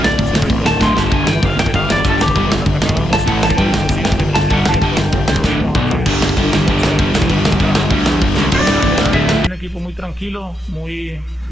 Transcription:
0.02 picked electric bass D1, overdriven electric guitar D2 A2, lead electric guitar D5, snare
0.18 picked electric bass D1, overdriven electric guitar D2 A2, kick, crash
0.33 picked electric bass D1, overdriven electric guitar D2 A2, snare
0.42 kick
0.49 picked electric bass A1, overdriven electric guitar D2 A2, kick, crash
0.64 picked electric bass D1, overdriven electric guitar D2 A2, lead electric guitar A5, snare
0.79 picked electric bass D1, overdriven electric guitar D2 A2 D3, lead electric guitar C6, kick, snare
0.94 picked electric bass G1, overdriven electric guitar G2 D3 G3, snare
0.98 lead electric guitar A5
1.09 picked electric bass G1, overdriven electric guitar G2 D3 G3, kick, crash
1.13 lead electric guitar G#5
1.25 picked electric bass G1, overdriven electric guitar G2 D3, lead electric guitar G5, snare
1.41 picked electric bass G1, overdriven electric guitar G2 D3, kick, crash
1.45 lead electric guitar F5
1.57 picked electric bass G1, overdriven electric guitar G2 D3, lead electric guitar G5, snare
1.66 kick
1.73 picked electric bass G1, overdriven electric guitar G2 D3, lead electric guitar F5, kick, crash
1.88 picked electric bass G1, overdriven electric guitar G2 D3, snare
1.92 lead electric guitar D5
2.04 picked electric bass G1, overdriven electric guitar G2 D3 G3, kick, crash
2.09 lead electric guitar A4
2.18 picked electric bass G1, overdriven electric guitar G2 D3, snare
2.22 lead electric guitar G4
2.28 kick
2.35 picked electric bass G1, overdriven electric guitar G2 D3 G3, kick, crash
2.49 picked electric bass G1, overdriven electric guitar G2 D3, snare
2.66 picked electric bass G1, overdriven electric guitar G2 D3, kick, crash
2.81 picked electric bass G1, overdriven electric guitar G2 D3, snare
2.89 kick
2.95 picked electric bass D1, overdriven electric guitar G2 D3, kick, crash
3.10 picked electric bass G1, overdriven electric guitar G2 D3, lead electric guitar A5, snare
3.26 picked electric bass A1, overdriven electric guitar A2 E3 A3, lead electric guitar F#5, kick, crash
3.42 overdriven electric guitar A2 E3, lead electric guitar A5, snare
3.50 kick
3.57 picked electric bass G1, overdriven electric guitar G2 D3 G3, lead electric guitar G5, kick, crash
3.72 picked electric bass G1, overdriven electric guitar G2 D3, snare
3.89 picked electric bass G1, overdriven electric guitar G2 D3, kick, crash
4.03 picked electric bass G1, overdriven electric guitar G2 D3, snare
4.12 kick
4.18 picked electric bass G1, overdriven electric guitar G2 D3, kick, crash
4.34 picked electric bass G1, overdriven electric guitar G2 D3, lead electric guitar A5, snare
4.50 picked electric bass G1, overdriven electric guitar G2 D3 G3, lead electric guitar F#5, kick, crash
4.66 picked electric bass G1, overdriven electric guitar G2 D3, lead electric guitar A5, snare
4.74 kick
4.81 picked electric bass G1, overdriven electric guitar G2 D3 G3, lead electric guitar G5, kick, crash
4.97 picked electric bass G1, overdriven electric guitar G2 D3, snare
5.12 picked electric bass G1, overdriven electric guitar G2 D3, kick, crash
5.28 picked electric bass C#2, overdriven electric guitar G2 D3, snare
5.36 kick
5.44 picked electric bass D1, overdriven electric guitar D2 A2 D3, kick, snare
5.58 picked electric bass D1, overdriven electric guitar D2 A2
5.75 picked electric bass B1, overdriven electric guitar B2 F#3 B3, kick, mid tom
5.91 overdriven electric guitar B2 F#3, floor tom
6.06 picked electric bass G1, overdriven electric guitar G2 D3 G3, kick, crash
6.21 picked electric bass G1, snare
6.29 kick
6.37 picked electric bass G1, overdriven electric guitar G2 D3 G3, kick, crash
6.53 overdriven electric guitar G2 D3 G3, snare
6.68 picked electric bass G1, overdriven electric guitar G2 D3 G3, kick, crash
6.83 picked electric bass G1, snare
6.99 picked electric bass G1, overdriven electric guitar G2 D3 G3, kick, crash
7.14 picked electric bass E1, overdriven electric guitar G2 D3 G3, snare
7.22 kick
7.30 picked electric bass G1, overdriven electric guitar G2 D3 G3, kick, crash
7.45 picked electric bass E1, snare
7.52 kick
7.60 picked electric bass G1, overdriven electric guitar G2 D3 G3, kick, crash
7.75 overdriven electric guitar G2 D3 G3, snare
7.90 picked electric bass D2, overdriven electric guitar G2 D3 G3, kick, crash
8.06 picked electric bass E2, snare
8.21 picked electric bass G1, overdriven electric guitar G2 D3 G3, kick, crash
8.35 picked electric bass C#2, overdriven electric guitar G2 D3 G3, snare
8.52 picked electric bass D1, overdriven electric guitar D2 A2 D3, lead electric guitar D5, kick, crash
8.67 picked electric bass D1, overdriven electric guitar D2 A2 D3, snare
8.82 picked electric bass D1, overdriven electric guitar D2 A2 D3, kick, crash
8.97 picked electric bass D1, overdriven electric guitar D2 A2 D3, snare
9.06 kick
9.13 picked electric bass D1, overdriven electric guitar D2 A2 D3, lead electric guitar E5, kick, crash
9.29 overdriven electric guitar D2 A2 D3, snare
9.43 overdriven electric guitar D2

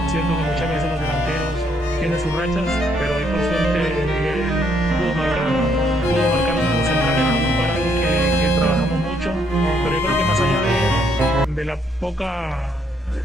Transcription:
Already playing: viola C#4, violin A5
0.01 cello C#3
0.14 cello F3
0.28 cello E3
0.42 cello D3, viola D4, violin F5
0.57 cello C3
0.71 cello D3, viola D#4
0.98 cello B2, viola D4, violin G5
1.12 violin F5
1.26 cello C3, violin D#5
1.55 cello D3, viola F4, violin D5
1.68 violin B4
1.82 violin D#5
1.98 violin D5
2.10 cello D#3, violin C5
2.25 violin A#4
2.39 cello F3, violin C5
2.66 cello A3, viola C4, violin F5
2.81 violin D#5
2.95 viola D4, violin D5
3.22 cello G3, viola D#4, violin C5
3.37 violin A4
3.50 cello F3, violin D5
3.64 violin C5
3.78 cello D3, viola F4, violin A#4
3.93 violin A4
4.06 cello D#3, viola G4, violin A#4
4.33 cello G3, viola F4, violin A#4
4.48 viola D#4
4.62 cello F3, viola D4
4.90 cello D#3, viola C4
5.03 viola A#3
5.16 cello D3, viola D#4
5.31 viola D4
5.45 cello C3, viola C4, violin C5
5.59 viola A#3
5.74 cello D#3, viola C4
6.01 cello G#2, viola F4, violin C5 G#5
6.10 violin G5
6.16 viola D#4, violin G#5
6.31 cello C3, viola C#4
6.58 cello A#2, viola C4, violin D#5 G5
6.72 viola A#3
6.86 cello C#3, viola D#4
7.01 viola C#4
7.15 cello C3, viola C4, violin E5
7.29 viola A#3
7.44 cello A#2, viola C4
7.73 cello F2, viola F4, violin C5 G#5
8.03 viola D#4
8.18 viola C#4
8.32 viola C4
8.61 viola G#3
8.75 viola A#3
8.91 viola C4
9.05 viola C#4
9.20 viola D#4
9.34 viola F4
9.49 cello F3, viola F4, violin G#4 C6
9.65 cello D#3
9.79 cello C#3
10.06 cello C3, viola D#4, violin D#5
10.22 cello G#2
10.35 cello C#3, viola F4
10.51 cello C3
10.62 cello A#2, viola G4, violin C#5 A#5
10.78 cello G#2
10.90 cello A#2, viola C#4
11.18 cello C3, viola E4, violin C5 G#5
11.33 cello C#3

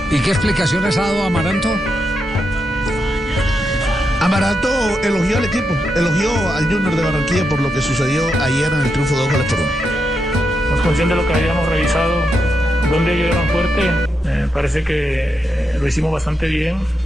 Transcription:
Already playing: viola da gamba D2, harp G4 A4 B4 D5, bagpipes D5
0.31 harp B4, bagpipes E5
0.35 viola da gamba D2, bagpipes B4, frame drum
0.69 frame drum
0.85 harp A4, bagpipes A4, frame drum
1.35 harp C#5, bagpipes C#5, frame drum
1.50 harp D5, bagpipes D5 E5
1.68 harp C#5, frame drum
1.86 bagpipes B4, harp B4, frame drum
2.16 bagpipes C#5
2.20 bagpipes A4
2.35 harp B4, bagpipes B4, frame drum
2.69 harp B4, frame drum
2.86 harp A4, bagpipes A4, frame drum
3.36 harp C#5, bagpipes C#5, frame drum
3.70 harp C#5
3.86 bagpipes D5, harp D5, frame drum
4.03 frame drum
4.20 frame drum
4.35 viola da gamba D2, harp B4, bagpipes B4, frame drum
4.68 frame drum
4.84 harp A4, frame drum
4.89 bagpipes A4
5.34 harp C#5, frame drum
5.39 bagpipes C#5
5.51 harp D5, bagpipes E5
5.55 bagpipes D5
5.69 harp C#5, frame drum
5.85 harp B4, bagpipes B4 E5, frame drum
6.19 harp A4, bagpipes A4
6.35 harp B4, bagpipes B4, frame drum
6.68 harp B4
6.86 harp A4, bagpipes A4, frame drum
7.03 bagpipes C#5, harp C#5
7.31 bagpipes E5, frame drum
7.36 harp D5, bagpipes D5
7.85 frame drum
8.28 viola da gamba D2, bagpipes E5
8.33 bagpipes B4, recorder B4, harp B4, riq, frame drum
8.67 recorder B4, frame drum
8.83 recorder A4, bagpipes A4, harp A4, riq, frame drum
9.19 harp B4
9.30 harp C#5, bagpipes C#5 E5, riq
9.35 recorder C#5, frame drum
9.50 bagpipes D5, recorder D5, harp D5, riq
9.68 frame drum
9.80 recorder B4, bagpipes B4 E5, harp C#5
9.84 harp B4, riq, frame drum
9.90 recorder A4
9.97 recorder B4
10.01 harp B4
10.16 recorder A4, bagpipes A4, harp A4
10.32 recorder B4, bagpipes B4, harp B4, riq, frame drum
10.51 riq
10.69 harp B4, frame drum
10.83 recorder A4, bagpipes A4, harp A4, riq, frame drum
11.18 harp B4
11.33 recorder C#5, harp C#5, bagpipes C#5, riq, frame drum
11.67 recorder C#5
11.81 recorder D5, harp D5, bagpipes D5 E5, riq, frame drum
12.00 riq
12.10 harp C#5
12.28 bagpipes C#5
12.32 viola da gamba D2, harp B4, recorder B4, bagpipes B4, riq, frame drum
12.49 riq
12.67 frame drum
12.82 harp A4, recorder A4, bagpipes A4, riq, frame drum
13.15 recorder B4, harp B4
13.31 recorder C#5, bagpipes C#5, harp C#5, riq, frame drum
13.48 recorder D5, harp D5, bagpipes D5, riq
13.66 frame drum
13.76 recorder C#5
13.81 recorder B4, harp B4, bagpipes B4, riq, frame drum
13.97 harp B4, recorder B4

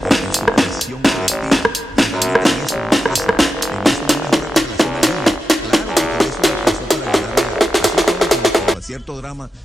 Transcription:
0.01 fm bass F#1
0.11 fm bass F#1, kick, snare
0.34 open hi-hat
0.48 cross-stick
0.58 fm bass F#1, kick, snare
0.81 open hi-hat
1.05 fm bass F#2, kick, snare
1.28 fm bass A1, open hi-hat
1.51 kick, snare
1.65 cross-stick
1.75 open hi-hat
1.98 kick, snare
2.12 fm bass F#2
2.22 open hi-hat
2.35 cross-stick
2.45 fm bass F#1, kick, snare
2.69 fm bass A1, open hi-hat
2.92 kick, snare
3.06 fm bass F#2, cross-stick
3.15 fm bass F#1, open hi-hat
3.29 cross-stick
3.39 fm bass F#1, kick, snare
3.52 fm bass F#1
3.62 open hi-hat
3.86 fm bass E1, kick, snare
4.09 snare, open hi-hat
4.33 fm bass E1, kick, snare
4.56 snare, open hi-hat
4.80 fm bass E2, kick, snare
5.03 fm bass G#1, snare, open hi-hat
5.26 kick, snare
5.50 snare, open hi-hat
5.73 kick, snare
5.87 fm bass E2
5.97 snare, open hi-hat
6.20 fm bass E1, kick, snare
6.44 fm bass G#1, snare, open hi-hat
6.67 kick, snare
6.90 snare, open hi-hat
7.04 fm bass D2
7.14 kick, snare
7.28 fm bass G#1
7.37 snare, open hi-hat
7.51 fm bass E1
7.61 fm bass E1, kick, snare
7.74 snare
7.84 snare, open hi-hat
7.98 snare
8.08 fm bass E1, kick, snare
8.21 snare
8.31 snare, open hi-hat
8.45 snare
8.55 fm bass E2, kick, snare
8.68 snare

